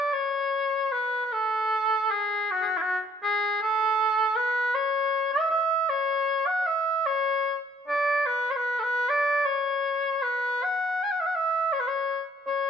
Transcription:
0.00 0.15 D5 medium
0.13 0.94 C#5 medium
0.92 1.24 B4 medium
1.24 1.34 B4 medium
1.32 2.12 A4 medium
2.11 2.52 G#4 medium
2.51 2.63 F#4 medium
2.62 2.79 F#4 medium
2.62 2.66 G#4 medium
2.77 2.83 E4 medium
2.82 2.98 F#4 medium
3.23 3.59 G#4 medium
3.62 4.38 A4 medium
4.36 4.76 B4 medium
4.75 5.32 C#5 medium
5.33 5.50 E5 medium
5.50 5.91 E5 medium
5.89 6.48 C#5 medium
6.47 6.68 F#5 medium
6.67 7.08 E5 medium
7.06 7.59 C#5 medium
7.88 8.28 D5 medium
8.26 8.52 B4 medium
8.51 8.58 C#5 medium
8.56 8.81 B4 medium
8.79 8.84 A4 soft
8.79 9.11 B4 medium
9.09 9.47 D5 medium
9.46 10.24 C#5 medium
10.22 10.65 B4 medium
10.63 11.05 F#5 medium
11.04 11.12 G#5 medium
11.11 11.22 F#5 medium
11.21 11.28 E5 medium
11.27 11.37 F#5 medium
11.36 11.74 E5 medium
11.73 11.82 C#5 medium
11.80 11.89 B4 medium
11.88 12.24 C#5 medium
12.47 12.69 C#5 medium

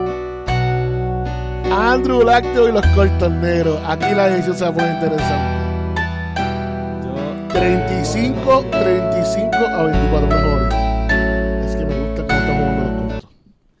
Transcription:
0.00 0.44 B1 medium
0.00 0.50 D5 medium
0.06 0.46 B3 soft
0.06 0.46 D4 soft
0.06 0.46 F#4 soft
0.46 2.79 B1 medium
0.46 1.25 B2 medium
0.46 1.23 F#3 medium
0.46 1.25 B3 medium
0.46 1.25 D4 medium
0.46 1.26 F#4 medium
0.46 2.40 F#5 medium
1.24 1.64 F#3 soft
1.24 1.64 B3 soft
1.24 1.64 D4 soft
1.24 1.63 F#4 soft
1.64 2.44 B2 soft
1.64 2.44 F#3 medium
1.64 2.45 B3 medium
1.64 2.43 D4 medium
1.64 2.42 F#4 medium
2.43 2.82 B3 soft
2.43 2.83 D4 soft
2.43 2.83 F#4 medium
2.82 3.61 E2 medium
2.82 5.16 E2 medium
2.82 3.62 B2 medium
2.82 3.60 E3 medium
2.82 3.61 G3 medium
2.82 3.62 B3 medium
2.82 3.63 E4 medium
2.82 4.02 G5 medium
3.61 4.00 E3 soft
3.61 4.00 G3 medium
3.61 3.99 B3 soft
3.61 3.99 E4 medium
4.00 4.81 E2 soft
4.00 4.81 B2 soft
4.00 4.81 E3 soft
4.00 4.80 G3 medium
4.00 4.79 B3 soft
4.00 4.79 E4 medium
4.00 4.77 F#5 medium
4.79 5.18 E3 soft
4.79 5.19 G3 soft
4.79 5.19 B3 soft
4.79 5.19 E4 soft
4.79 5.17 G5 medium
5.18 5.98 E2 medium
5.18 7.52 E2 medium
5.18 5.98 B2 medium
5.18 5.98 E3 medium
5.18 5.98 G3 medium
5.18 5.99 B3 medium
5.18 6.00 E4 medium
5.18 5.94 G5 medium
5.96 6.38 E3 soft
5.96 6.38 G3 soft
5.96 6.38 B3 soft
5.96 6.34 A5 medium
6.01 6.37 E4 soft
6.36 7.18 E2 soft
6.36 7.17 B2 soft
6.36 7.18 E3 medium
6.36 7.16 G3 soft
6.36 7.16 B3 soft
6.36 7.16 E4 soft
6.36 7.22 G5 medium
7.16 7.57 E3 soft
7.16 7.56 G3 soft
7.16 7.56 B3 soft
7.16 7.56 E4 soft
7.50 7.55 E5 medium
7.55 9.89 A1 medium
7.55 8.35 A2 medium
7.55 8.33 F#3 medium
7.55 8.35 A3 medium
7.55 8.35 C#4 medium
7.55 8.36 E4 medium
7.55 8.77 F#5 medium
8.34 8.74 F#3 soft
8.34 8.73 A3 soft
8.34 8.73 C#4 soft
8.34 8.73 E4 soft
8.72 9.54 A2 soft
8.72 9.55 F#3 soft
8.72 9.55 A3 soft
8.72 9.53 C#4 soft
8.72 9.52 E4 medium
8.72 9.55 E5 medium
9.52 9.92 A3 soft
9.52 9.93 C#4 soft
9.52 9.92 E4 soft
9.52 10.30 F#5 medium
9.92 12.26 A1 medium
9.92 10.71 A2 medium
9.92 10.70 F#3 medium
9.92 10.71 A3 medium
9.92 10.71 C#4 medium
9.92 10.73 E4 medium
10.31 10.70 E5 medium
10.71 11.10 F#3 soft
10.71 11.10 A3 soft
10.71 11.09 C#4 medium
10.71 11.09 E4 medium
10.71 11.09 G5 medium
11.09 11.90 A2 soft
11.09 11.92 F#3 medium
11.09 11.91 A3 medium
11.09 11.89 C#4 medium
11.09 11.89 E4 medium
11.09 11.95 A5 medium
11.89 12.29 A3 soft
11.89 12.30 C#4 soft
11.89 12.29 E4 soft
12.29 13.20 A1 medium
12.29 13.08 A2 medium
12.29 13.08 F#3 medium
12.29 13.08 A3 medium
12.29 13.10 D4 medium
12.29 13.09 E4 medium
12.29 13.20 F#5 medium
13.08 13.20 F#3 soft
13.08 13.20 A3 medium
13.08 13.20 D4 medium
13.08 13.20 E4 soft

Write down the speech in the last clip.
Dale. Andrew Lacteo y los cortos negros. Aquí la edición se va a poner interesante. Yo tengo el 35, odio. 35 a 24, no es jodido. Es que me gusta cómo están jugando los cortos.